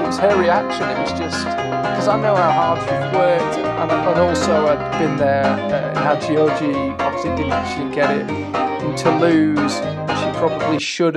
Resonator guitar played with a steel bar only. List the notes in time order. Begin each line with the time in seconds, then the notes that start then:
0.04 G#4
0.18 G4
0.30 A#4
0.44 C5
0.95 A#4
1.58 G#4
1.98 C5
2.09 C#5
2.22 D#5
2.35 F5
2.49 G5
2.61 F5
2.75 G#4
2.88 C#5
3.01 F5
3.14 G5
3.53 F5
3.64 D#5
3.89 A#4
4.02 G4
4.15 F5
4.28 C5
4.42 G#4
4.50 F4
4.59 G#4
5.57 D5
5.69 D#5
5.84 G#4
5.96 C5
6.10 D#5
6.22 C#5
6.36 D#5
6.48 C#5
6.62 C5
6.74 C#5
6.88 F4
7.00 A#4
7.13 C#5
7.24 C5
7.37 A#4
7.49 G4
7.63 F#4
7.76 F4
7.91 G#4
8.29 A#4
8.42 D#4
8.54 G4
8.67 A#4
8.79 C5
8.92 C#5
9.05 D#5
9.19 F5
9.70 D5
9.83 D#5
9.97 G#4
10.08 C5
10.22 D#5
10.34 C#5
10.47 D#5
10.60 C#5
10.73 C5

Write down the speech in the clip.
it was her reaction. It was just because I know how hard she's worked, and and, and also I'd been there uh, how Hachioji. Obviously, didn't she didn't get it in Toulouse. She probably should